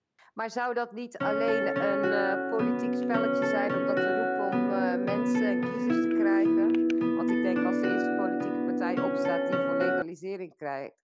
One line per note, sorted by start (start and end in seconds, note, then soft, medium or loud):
1.20 1.75 C#4 medium
1.48 3.41 A4 medium
1.76 3.14 C#4 medium
2.03 3.96 F#4 medium
2.59 4.52 B3 medium
3.14 3.69 C#4 medium
3.42 5.34 A4 medium
3.69 6.59 C#4 medium
3.97 6.40 F#4 medium
4.52 5.07 B3 medium
5.07 5.62 B3 medium
5.35 7.28 A4 medium
5.62 6.44 B3 medium
5.90 8.51 E4 medium
6.45 7.00 B3 medium
7.01 8.40 B3 medium
7.28 9.24 A4 medium
7.56 9.03 D4 medium
7.83 9.80 F#4 medium
8.40 10.02 B3 medium
8.97 9.52 C#4 medium
9.25 10.02 A4 medium
9.52 10.02 C#4 medium
9.81 10.02 F#4 medium